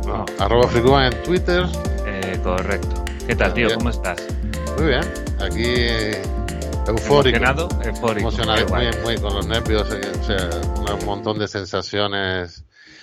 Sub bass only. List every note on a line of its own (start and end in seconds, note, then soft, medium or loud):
0.52 0.60 G2 medium
0.63 1.19 D2 medium
1.25 1.33 A1 medium
1.50 1.80 D2 medium
1.85 1.95 D2 loud
2.47 2.55 G2 medium
2.59 3.07 D2 medium
3.07 3.17 C2 medium
3.20 3.51 A1 medium
3.56 3.65 A1 medium
3.80 3.90 D2 loud
4.42 4.50 G2 medium
4.53 5.10 D2 medium
5.15 5.24 A1 medium
5.40 5.71 D2 loud
5.75 5.85 D2 loud
6.37 6.46 G2 medium
6.49 7.05 D2 medium
7.11 7.19 A1 medium
7.35 7.66 D2 medium
7.70 7.80 D2 loud
8.32 8.41 G2 medium
8.44 9.00 D2 medium
9.06 9.14 A1 medium
9.29 9.60 D2 loud
9.65 9.75 D2 loud
10.27 10.36 G2 medium
10.38 10.95 D2 medium
11.00 11.09 A1 medium